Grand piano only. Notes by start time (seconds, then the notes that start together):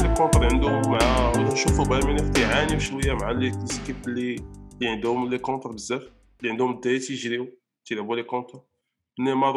Already playing: A2 C4 E4 A4 C5
0.67 A2 C4 E4 A4 C5
1.34 C4 E4 A4 C5
1.68 G2 G3 B3 D4 G4
3.36 G2 G3 B3 D4 G4
4.37 G2 G3 B3 D4 G4
6.57 G2 G3 B3 D4 B4